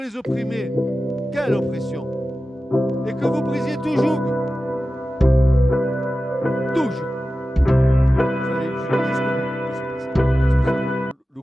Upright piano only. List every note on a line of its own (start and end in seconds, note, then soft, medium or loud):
0.26 0.60 C3 medium
0.26 0.61 G3 medium
0.26 0.62 E4 medium
0.26 0.62 C5 medium
0.74 1.30 C3 medium
0.74 1.31 G3 medium
0.74 1.31 E4 medium
0.74 1.32 B4 medium
1.47 2.39 C3 medium
1.47 2.39 G3 medium
1.47 2.40 E4 medium
1.47 2.41 B4 medium
2.71 3.06 C3 medium
2.71 3.07 G3 medium
2.71 3.08 E4 medium
2.71 3.08 C5 loud
3.21 3.77 C3 medium
3.21 3.78 G3 medium
3.21 3.79 E4 medium
3.21 3.79 B4 loud
3.95 4.87 C3 medium
3.95 4.87 G3 medium
3.95 4.05 D4 medium
3.95 4.88 B4 loud
4.04 4.91 E4 medium
5.20 5.55 C3 medium
5.20 5.56 G3 medium
5.20 5.56 E4 medium
5.20 5.57 C5 medium
5.69 6.25 C3 medium
5.69 6.25 G3 medium
5.69 6.26 E4 medium
5.69 6.27 B4 medium
6.42 7.34 C3 medium
6.42 7.34 G3 medium
6.42 7.35 E4 medium
6.42 7.36 B4 medium
7.65 8.01 C3 medium
7.65 8.02 G3 medium
7.65 8.02 E4 medium
7.65 8.03 C5 loud
8.16 8.72 C3 medium
8.16 8.73 G3 medium
8.16 8.73 E4 medium
8.16 8.74 B4 loud
8.89 9.81 C3 medium
8.89 9.82 G3 medium
8.89 9.00 D4 medium
8.89 9.83 B4 loud
8.98 9.86 E4 medium
10.15 10.50 C3 medium
10.15 10.51 G3 medium
10.15 10.51 E4 medium
10.15 10.52 B4 medium
10.64 11.11 C3 medium
10.64 11.11 G3 medium
10.64 11.11 E4 medium
10.64 11.11 B4 medium